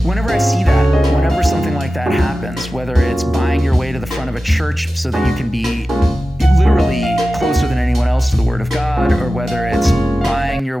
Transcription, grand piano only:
0.28 0.50 C4 soft
0.28 0.51 C#4 soft
0.28 0.51 F4 soft
0.28 0.51 G#4 medium
0.28 0.68 F5 medium
0.67 0.89 C#4 soft
0.67 0.89 D4 soft
0.67 0.89 F#4 soft
0.67 0.89 A4 medium
0.67 0.93 C#5 medium
0.93 1.26 C4 soft
0.93 1.26 C#4 soft
0.93 1.26 F4 soft
0.93 1.26 G#4 medium
0.93 1.31 D#5 medium
1.31 2.41 F5 medium
1.44 1.66 G#3 soft
1.44 1.66 B3 soft
1.44 1.66 D#4 soft
1.44 1.67 F4 soft
2.06 2.18 F#3 medium
2.06 2.18 G#3 medium
2.06 2.18 D4 medium
2.06 2.18 F4 medium
2.95 3.33 F#3 soft
2.95 3.33 A#3 soft
2.95 3.33 C#4 soft
2.95 3.33 F4 soft
3.34 3.57 F#3 soft
3.34 3.57 A#3 soft
3.34 3.57 C#4 soft
3.34 3.57 F4 soft
5.13 5.25 G#3 medium
5.13 5.25 B3 medium
5.13 5.25 D4 medium
5.13 5.25 F#4 medium
5.89 6.01 G#3 medium
5.89 6.01 A#3 medium
5.89 6.01 C#4 medium
5.89 6.02 F4 medium
6.41 6.77 F#5 medium
6.65 6.77 G#3 medium
6.65 6.78 A#3 soft
6.65 6.78 C#4 medium
6.65 6.78 F4 medium
6.78 7.02 D#5 medium
7.03 7.39 F5 medium
7.40 7.54 A#3 medium
7.40 7.54 D4 soft
7.40 7.54 D#4 soft
7.40 7.54 F#4 medium
7.40 8.52 F#5 medium
8.97 9.08 G#3 medium
8.97 9.08 C4 medium
8.97 9.08 C#4 medium
8.97 9.09 F4 medium
9.48 9.87 F5 medium
9.72 10.21 G#3 medium
9.72 10.21 A#3 medium
9.72 10.21 C#4 medium
9.72 10.21 F4 medium
9.85 10.25 C#5 medium
10.21 10.48 F5 medium
10.48 10.60 C#5 medium

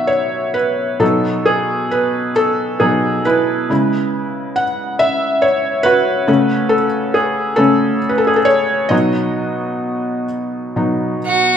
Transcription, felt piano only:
0.00 0.97 B2 medium
0.00 0.97 D#3 medium
0.00 0.97 F#3 soft
0.00 1.03 D#5 medium
0.00 1.03 E5 medium
0.00 1.03 F#5 medium
0.07 0.55 C#5 medium
0.54 1.02 B4 medium
1.00 2.32 B2 soft
1.00 2.32 F#3 soft
1.00 2.33 D#4 medium
1.00 1.43 A4 medium
1.46 1.88 G#4 medium
1.91 2.37 B4 medium
2.36 2.77 A4 medium
2.80 3.21 B2 soft
2.80 3.22 F#3 soft
2.80 3.22 D#4 soft
2.80 3.26 G#4 medium
3.25 3.69 E4 medium
3.25 4.62 B4 medium
3.70 6.24 C#3 medium
3.70 6.25 G#3 soft
3.70 6.25 E4 medium
4.56 5.01 F#5 medium
4.99 5.44 E5 medium
5.42 5.86 C#5 medium
5.83 7.11 F#4 medium
5.83 6.73 B4 loud
6.27 6.85 C#3 medium
6.27 6.86 A3 soft
6.27 6.86 C#4 medium
6.69 7.15 A4 medium
7.14 7.60 G#4 medium
7.56 7.98 C#3 soft
7.56 7.99 A3 soft
7.56 7.99 C#4 medium
7.56 8.12 A4 medium
8.09 8.20 B4 medium
8.18 8.28 A4 medium
8.27 8.37 G#4 medium
8.36 8.46 A4 medium
8.45 8.92 C#5 medium
8.89 10.24 B2 medium
8.89 10.25 F#3 soft
8.89 10.25 D#4 medium
8.89 11.19 F#4 medium
8.89 11.17 D#5 medium
10.76 11.19 B2 soft
10.76 11.19 F#3 soft
10.76 11.20 D#4 soft

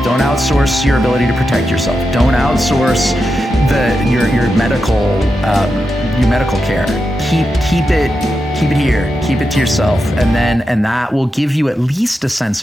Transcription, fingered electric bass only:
0.20 0.69 C2 loud
0.87 1.11 A2 loud
1.22 1.46 C2 medium
1.54 1.78 E2 medium
1.85 2.10 F1 medium
2.21 2.45 F1 medium
2.53 2.78 F1 loud
2.88 3.36 F#1 medium
3.54 3.78 G1 loud
3.88 4.12 G1 medium
4.22 4.46 G1 medium
4.54 4.79 F1 medium
4.88 5.18 G1 medium
5.21 5.52 G1 medium
5.53 6.17 G1 medium
6.22 6.52 G1 medium
6.53 6.84 G1 medium
6.87 7.18 G1 medium
7.19 7.51 D2 medium
7.55 7.85 D2 medium
7.88 8.19 D2 loud
8.21 8.84 D2 medium
8.88 9.19 D2 medium
9.21 9.52 D2 medium
9.54 10.17 D2 medium
10.21 10.52 G1 medium

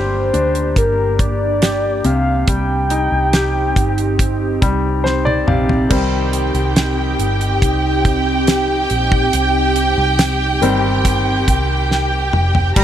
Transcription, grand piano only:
0.00 2.01 G3 medium
0.00 0.32 D4 soft
0.00 1.58 G4 soft
0.33 2.01 D4 medium
1.62 2.04 G4 soft
2.04 5.44 C3 medium
2.48 4.15 G3 medium
2.90 4.58 D#4 soft
3.33 5.01 G4 medium
4.62 5.87 G3 medium
5.04 5.24 C5 medium
5.25 5.46 D5 medium
5.47 5.89 C3 medium
5.47 5.88 F5 medium
5.90 7.15 D#3 soft
5.90 7.15 G3 soft
5.90 7.15 C4 soft
10.62 11.19 D#3 medium
10.62 11.19 G3 medium
10.62 11.20 C4 medium
12.76 12.84 G3 medium

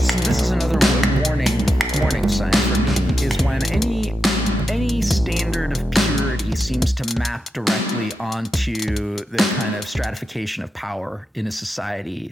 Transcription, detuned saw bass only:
0.00 0.59 B1 loud
0.61 1.24 B1 loud
1.25 2.09 B1 medium
2.11 2.52 F#1 loud
2.54 2.95 B1 loud
2.96 3.38 B1 loud
3.39 4.02 A1 medium
4.04 4.66 A1 medium
4.68 5.52 A1 medium
5.53 5.95 E1 medium
5.96 6.81 A1 medium

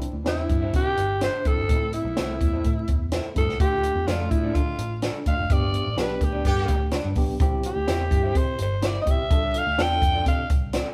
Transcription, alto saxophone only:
0.28 0.71 E4 medium
0.76 1.19 G4 loud
1.24 1.48 C5 loud
1.47 1.93 A4 loud
1.94 3.09 E4 medium
3.38 3.59 A4 loud
3.61 4.09 G4 loud
4.07 4.32 F4 medium
4.30 4.56 E4 medium
4.54 5.02 F4 medium
5.27 5.54 F5 loud
5.53 5.99 D5 loud
5.99 6.25 B4 medium
6.24 6.46 G4 medium
6.47 6.90 G4 medium
7.66 8.39 G4 medium
8.37 8.60 C5 loud
8.62 8.87 C5 medium
8.86 9.01 D5 medium
9.01 9.12 D#5 medium
9.10 9.59 E5 loud
9.58 9.83 F5 loud
9.82 10.27 G5 loud
10.28 10.49 F5 medium

